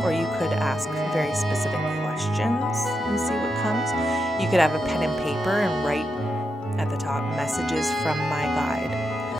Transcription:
Already playing: A2 B3 C#4 E4 F#4 A4 E5
0.18 B3
0.40 G#2 B3 D#4 D#5
0.84 D#3 G#4 D#5
1.07 B3
1.28 G#2
1.51 F#4
1.72 D#3 B3
2.16 G#2 G#4
2.39 B3
2.59 A2 B3 E4
2.85 B4
3.04 E2 G#4
3.27 C#4 C#5
3.49 A2
3.71 G#4 F#5
3.93 E2 C#4 E5
4.37 A2 A4
4.60 B3 D#5
4.81 D#2 C#4 F#4
5.25 A2 A4 D#5
5.49 C#4
5.70 D#2
5.93 F#4
6.16 A2 C#4
6.62 G#2 A4
6.85 B3
7.07 A2 B3 G#4
7.29 E5
7.52 E2 G#4 F#5
7.75 C#4 G#5
7.97 A2
8.20 G#4 A5
8.42 E2 C#4 F#5
8.67 E5
8.87 A2 A4 E5
9.10 B3
9.31 A2 B3 F#4 D#5

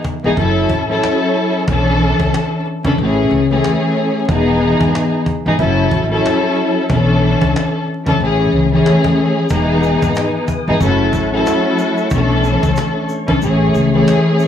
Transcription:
0.05 cajon bass
0.24 G#1 E3 B3 D#4 G#4
0.36 F#1 F#3 C#4 E4 A4, cajon bass
0.57 cajon slap
0.69 cajon bass
0.88 F#3 C#4 E4 A4, cajon slap
1.03 cajon slap
1.35 cajon slap
1.68 B1 E3 C#4 D4 A4, cajon bass
2.01 cajon slap
2.20 C#2, cajon bass
2.34 cajon slap
2.66 cajon slap
2.84 C#2 E3 C#4 D4 A4, cajon bass
2.98 A1 E3 A3 C#4 G#4, cajon slap
3.31 C#2, cajon slap
3.50 E3 A3 C#4 G#4, cajon slap
3.64 cajon slap
3.96 cajon slap
4.28 E1 E3 B3 D#4 G#4, cajon bass
4.61 cajon slap
4.81 G#1, cajon bass
4.95 cajon slap
5.26 cajon bass
5.46 G#1 E3 B3 D#4 G#4
5.58 F#1 F#3 C#4 E4 A4, cajon bass
5.79 cajon slap
5.91 A1, cajon bass
6.10 F#3 C#4 E4 A4, cajon slap
6.26 cajon slap
6.57 cajon slap
6.90 B1 E3 C#4 D4 A4, cajon bass
7.22 cajon slap
7.42 C#2, cajon bass
7.56 cajon slap
7.88 cajon slap
8.05 C#2 E3 C#4 D4 A4, cajon bass
8.20 A1 E3 A3 C#4 G#4, cajon slap
8.40 cajon slap
8.52 C#2, cajon slap
8.71 E3 A3 C#4 G#4
8.86 cajon slap
9.04 cajon bass
9.18 cajon slap
9.49 E1 E3 B3 D#4 G#4 B4 G#5 D#6, cajon bass, shaker
9.83 shaker
10.02 G#1, cajon bass, shaker
10.15 cajon slap, shaker
10.48 cajon bass, shaker
10.67 G#1 E3 B3 D#4 G#4
10.79 F#1 F#3 A3 C#4 E4 A4 F#5 C#6, cajon bass, shaker
11.00 cajon slap
11.13 A1, cajon bass, shaker
11.31 F#3 C#4 E4 A4, cajon slap
11.46 cajon slap, shaker
11.78 cajon slap, shaker
11.97 shaker
12.10 B1 E3 C#4 D4 A4 C#5, cajon bass, shaker
12.44 cajon slap, shaker
12.63 C#2, cajon bass, shaker
12.76 cajon slap, shaker
13.09 cajon slap, shaker
13.27 C#2 E3 C#4 D4 A4, cajon bass
13.42 A1 E3 A3 C#4 G#4 G#5, shaker
13.74 C#2, cajon slap, shaker
13.93 E3 A3 C#4 G#4, cajon slap
14.07 cajon slap, shaker
14.39 cajon slap, shaker

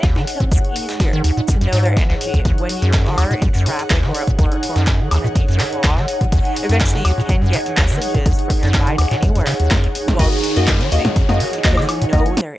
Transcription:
Already playing: D#4 G#4 C#5 F#5
0.03 D#2, kick, snare, closed hi-hat
0.16 D#3, snare
0.27 closed hi-hat, open hi-hat
0.40 A#2, kick, closed hi-hat
0.52 D#2, kick, closed hi-hat
0.65 closed hi-hat
0.76 closed hi-hat, open hi-hat
0.89 snare, closed hi-hat
1.00 kick, snare, closed hi-hat
1.13 D#3
1.24 D#2, closed hi-hat, open hi-hat
1.37 A#2
1.48 F#2, kick, closed hi-hat
1.61 F#2, closed hi-hat
1.72 G#2, snare, closed hi-hat, open hi-hat
1.86 closed hi-hat
1.97 D#2, kick, snare, closed hi-hat
2.10 C#2, snare
2.21 closed hi-hat, open hi-hat
2.34 D#2, kick, closed hi-hat
2.45 D#2, kick, closed hi-hat
2.58 closed hi-hat
2.69 closed hi-hat, open hi-hat
2.82 F#2, snare, closed hi-hat
2.93 kick, snare, clap, closed hi-hat
3.06 D#3, snare
3.18 D#2, closed hi-hat, open hi-hat, high woodblock
3.31 A#2
3.42 F#2, kick, closed hi-hat
3.55 F#2
3.66 D#3, closed hi-hat, open hi-hat
3.79 closed hi-hat
3.90 D#2, kick, snare, clap, closed hi-hat
4.03 D#3, snare
4.14 closed hi-hat, open hi-hat
4.27 A#2, kick, closed hi-hat
4.39 D#2, kick, closed hi-hat
4.52 closed hi-hat
4.63 closed hi-hat, open hi-hat
4.76 F#2, snare, closed hi-hat
4.87 kick, snare, clap, closed hi-hat
5.00 D#3
5.11 D#2, closed hi-hat, open hi-hat, high woodblock
5.24 A#2
5.35 F#2, kick, closed hi-hat
5.48 F#2, closed hi-hat
5.59 D#3, snare, clap, closed hi-hat, open hi-hat
5.73 closed hi-hat
5.84 D#2, kick, snare, clap, closed hi-hat
5.97 D#3, snare
6.08 closed hi-hat, open hi-hat
6.21 A#2, kick, closed hi-hat
6.32 D#2, kick, closed hi-hat
6.45 closed hi-hat
6.56 closed hi-hat, open hi-hat
6.69 F#2, snare, closed hi-hat
6.80 kick, snare, clap, closed hi-hat
6.94 D#3, snare
7.05 D#2, closed hi-hat, open hi-hat, high woodblock
7.18 A#2
7.29 F#2, kick, closed hi-hat
7.42 F#2
7.53 D#3, closed hi-hat, open hi-hat
7.66 closed hi-hat
7.77 D#2, kick, snare, clap, closed hi-hat
7.90 D#3, snare
8.02 closed hi-hat, open hi-hat
8.15 A#2, kick, closed hi-hat
8.26 D#2, kick, closed hi-hat
8.39 closed hi-hat
8.50 kick, closed hi-hat, open hi-hat
8.63 F#2, snare, closed hi-hat
8.74 kick, snare, clap, closed hi-hat
8.87 D#3, closed hi-hat
8.98 D#2, closed hi-hat, open hi-hat, high woodblock
9.11 A#2, snare, closed hi-hat
9.23 F#2, kick, closed hi-hat
9.35 F#2, closed hi-hat
9.46 C#3, snare, clap, closed hi-hat, open hi-hat
9.60 D#2, closed hi-hat
9.71 F#2, kick, snare, clap, closed hi-hat
9.84 D#2, closed hi-hat
9.95 closed hi-hat, open hi-hat
10.08 D#2, kick, snare, closed hi-hat
10.19 D#2 A#3 F#4 D#5, kick, closed hi-hat, crash, downlifter
10.32 closed hi-hat
10.44 closed hi-hat, open hi-hat
10.56 F#2 A#3 F#4 D#5, snare, closed hi-hat
10.67 kick, snare, clap, closed hi-hat
10.81 D#3, snare, closed hi-hat
10.92 D#2 A#3 F#4 D#5, closed hi-hat, open hi-hat
11.05 A#2, snare, closed hi-hat
11.16 F#2, kick, closed hi-hat
11.29 F#2 A#3 F#4 D#5, snare
11.40 D#3, closed hi-hat, open hi-hat
11.53 closed hi-hat
11.64 D#2 A#3 F#4 D#5, kick, snare, clap, closed hi-hat
11.77 D#3, snare, high woodblock
11.89 closed hi-hat, open hi-hat, high woodblock
12.02 A#2, closed hi-hat
12.13 D#2 A#3 F#4 D#5, kick, closed hi-hat
12.26 closed hi-hat
12.37 snare, closed hi-hat, open hi-hat

